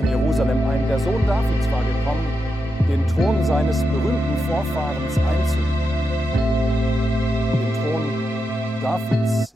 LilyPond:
<<
  \new Staff \with { instrumentName = "String section" } { \time 4/4 \key a \phrygian \tempo 4 = 76 << { g'1 | c''1~ | c''1 | } \\ { <e a c'>1 | <f d' e''>1 | <a g'>1 | } >> }
  \new Staff \with { instrumentName = "Tine electric piano" } { \time 4/4 \key a \phrygian <a, a c' g' e''>1 | <d a c' f' e''>1 | <a, a c' g' e''>2.~ <a, a c' g' e''>8 <a, a c' g' e''>8 | }
  \new Staff \with { instrumentName = "808-style bass" } { \clef bass \time 4/4 \key a \phrygian a,,4. a,,2 e,8 | d,2~ d,8 d,4. | a,,4. a,4~ a,16 r8. a,8 | }
>>